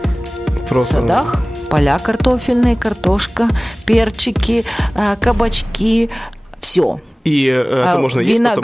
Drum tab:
HH |xxoxxxoxxxoxxxox|xxoxxxoxxxoxxxox|xxoxxxoxxxoxxxox|o---------------|
BD |o---o---o---o---|o---o---o---o---|o---o---o---o---|o---------------|

HH |----------------|
BD |----------------|